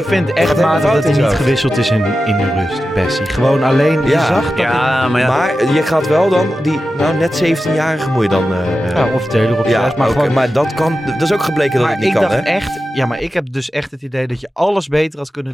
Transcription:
X:1
M:4/4
L:1/8
Q:"Swing" 1/4=182
K:Gm
V:1 name="Accordion"
B c d e4 f | c2 e2 f3 g | A2 c2 d c d B- | B6 z2 |
G2 B2 c3 d | B2 c2 d e2 z | G2 B2 c A c2 | d d2 f ^f3 z |
g8- | g8 |]
V:2 name="Steel-string acoustic guitar"
[_A,,E,G,CE_A] z [A,,E,G,CEA] z [A,,E,G,CEA] z [A,,E,G,CEA] z | [E,G,CGB] z [E,G,CGB] z [E,G,CGB] z [E,G,CGB] z | [D,A,C^FA] z [D,A,CFA] z [D,A,CFA] z [D,A,CFA] z | [G,,D,F,B,DG] z [G,,D,F,B,DG] z [G,,D,F,B,DG] z [G,,D,F,B,DG] z |
[E,G,CGc] z [E,G,CGc] z [A,,E,G,CGA] z [A,,E,G,CGA] z | [G,,D,F,B,DG] z [G,,D,F,B,DG] z [D,A,C^FA] z [D,A,CFA] z | [E,G,CGc] z [E,G,CGc] z [A,,E,G,CGA] z [A,,E,G,CGA] z | [G,,D,F,B,DG] z [G,,D,F,B,DG] z [D,A,C^FA] z [D,A,CFA] z |
[G,,D,F,B,DG]8- | [G,,D,F,B,DG]8 |]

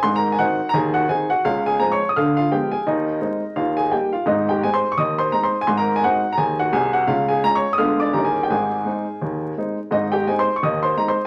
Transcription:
X:1
M:4/4
L:1/16
Q:"Swing" 1/4=170
K:Ab
V:1 name="Upright piano"
c' [Bb]2 a [_G_g]3 b [Aa]2 [Gg]2 [Aa]2 [Gg]2 | [Ff]2 [Aa]2 b [dd']2 e' [ff']2 [Ff]2 [Gg]2 [Aa]2 | [Ee]8 [Ff]2 [Aa]2 [Gg]2 [Ff]2 | [Ee]2 [Gg]2 a [cc']2 d' [ee']2 [cc']2 b [cc']2 a |
c' [Bb]2 a [_G_g]3 b [Aa]2 [Gg]2 [Aa]2 [Gg]2 | [Ff]2 [Aa]2 b [dd']2 e' [ff']2 [=d=d']2 b [Aa]2 g | [Aa]12- [Aa]2 z2 | [Ee]2 [Gg]2 a [cc']2 d' [ee']2 [cc']2 b [cc']2 z |]
V:2 name="Upright piano" clef=bass
[A,,,A,,]4 [E,CE]4 [E,,E,]4 [E,CE]4 | [D,,D,]4 [F,A,C]4 [=D,,=D,]4 [F,A,=B,]4 | [E,,E,]4 [A,CE]4 [E,,E,]4 [G,B,E]4 | [A,,,A,,]4 [A,CE]4 [E,,E,]4 [A,CE]4 |
[A,,,A,,]4 [A,CE]4 [E,,E,]4 [C,,C,]4 | [D,,D,]4 [A,DF]4 [=D,,=D,A,=B,F]4 [E,,E,G,_D_F]4 | [A,,,A,,]4 [A,CE]4 [E,,E,]4 [A,CE]4 | [A,,,A,,]4 [A,CE]4 [E,,E,]4 [A,CE]4 |]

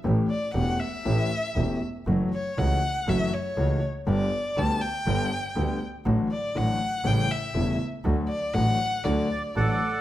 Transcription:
X:1
M:4/4
L:1/8
Q:1/4=120
K:D
V:1 name="Violin"
z d f e4 z | z c f2 e c2 z | d2 a g4 z | z d f2 g e2 z |
z d f2 d2 z2 |]
V:2 name="Bandoneon"
z8 | z8 | z8 | z8 |
z4 z d [Adf]2 |]
V:3 name="Grand piano" clef=bass
[A,,,A,,E,A,CG] z [E,,,E,,E,A,CG] z [A,,,A,,E,A,CG] z [E,,,E,,E,A,CG] z | [F,,E,F,A,CF] z [C,,C,E,A,CF] z [F,,E,F,A,CF] z [C,,C,E,A,CF] z | [G,,,G,,D,G,B,G] z [D,,D,G,B,G] z [G,,,G,,D,G,B,G] z [D,,D,G,B,G] z | [A,,,A,,D,F,A,F] z [A,,,A,,D,F,A,F] z [A,,,A,,C,G,A,E] z [E,,,E,,C,G,A,E] z |
[D,,D,F,A,F] z [A,,,A,,D,F,A,F] z [D,,D,F,A,F] z [A,,,A,,D,F,A,F] z |]
V:4 name="Double bass" clef=bass
A,,, z E,,, z A,,, z E,,, z | F,,, z C,, z F,,, z C,, z | G,,, z D,, z G,,, z D,, z | A,,, z A,,, z A,,, z E,,, z |
D,, z A,,, z D,, z A,,, z |]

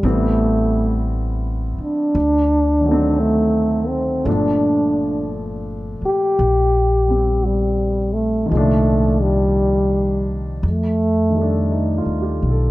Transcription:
X:1
M:4/4
L:1/16
Q:"Swing" 1/4=57
K:Gm
V:1 name="Grand piano"
z16 | z16 | z12 E F G A |]
V:2 name="Grand piano" clef=bass
[=E,G,=B,C]8 z2 [_E,^F,A,C]6 | [B,,F,A,D]8- [B,,F,A,D]2 [G,C]6 | [B,,E,F,D]8 z2 [E,G,A,D]6 |]
V:3 name="Trombone"
A,4 z2 D6 A,2 C2 | D4 z2 G6 G,2 A,2 | A,2 G,4- G, z A,6 z2 |]
V:4 name="Upright bass" clef=bass
A,,,6 z2 D,,8 | G,,,6 z2 B,,,8 | C,,8 F,,4- (3F,,2 E,,2 _C,,2 |]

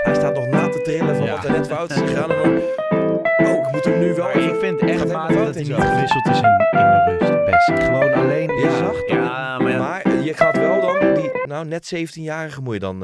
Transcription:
X:1
M:4/4
L:1/8
Q:"Swing" 1/4=126
K:C
V:1 name="Electric slide guitar"
d2 B3 z3 | z c2 _e2 =e2 c- | c2 A3 z3 | g a (3g f e f A d f |
e d c B3 z2 | z3 e e d2 c |]
V:2 name="Hollow-body jazz guitar"
[G,,D,G,B,DG] z [G,,D,G,B,DG] z [G,,D,G,B,DG] z [G,,D,G,B,DG] z | [A,,E,G,CEA] z [A,,E,G,CEA] z [A,,E,G,CEA] z [A,,E,G,CEA] z | [F,A,CEA] z [F,A,CEA] z [F,A,CEA] z [F,A,CEA] z | [G,,D,F,B,DG] z [G,,D,F,B,DG] z [G,,D,F,B,DG] z [G,,D,F,B,DG] z |
[C,E,DG] z [C,E,DG] z [C,E,DG] z [C,E,DG] z | [C,G,CEG] z [C,G,CEG] z [C,G,CEG] z [C,G,CEG] z |]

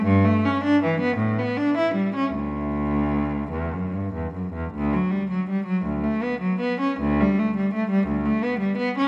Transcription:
X:1
M:6/8
L:1/16
Q:3/8=53
K:D
V:1 name="Cello" clef=bass
G,, A, C D E, B, A,, B, D E G, C | D,,6 E,, F,, G,, E,, F,, E,, | D,, F, G, F, G, F, D,, A, B, F, B, C | D,, G, A, G, A, G, D,, A, B, G, B, C |]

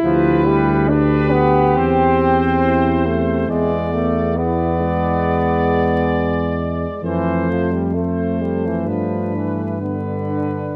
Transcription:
X:1
M:4/4
L:1/16
Q:1/4=68
K:Gmix
V:1 name="Trumpet section"
B4 B4 c8 | d4 d12 | c4 c4 B4 B4 |]
V:2 name="Euphonium"
G4 G4 G8 | ^G4 G12 | A4 A4 D4 D4 |]
V:3 name="French horn section"
E4 G8 E2 C2 | B,4 E2 ^G,8- G,2 | A,12 B,2 D2 |]
V:4 name="Trombone" clef=bass
F,2 G,2 D2 B,2 C6 A,2 | ^G,2 A,2 B,8- B,3 z | E,2 F, G, A,2 G, E, F,2 E,2 D,4 |]
V:5 name="Tuba" clef=bass
D,,8 E,,8 | E,,16 | F,,8 G,,8 |]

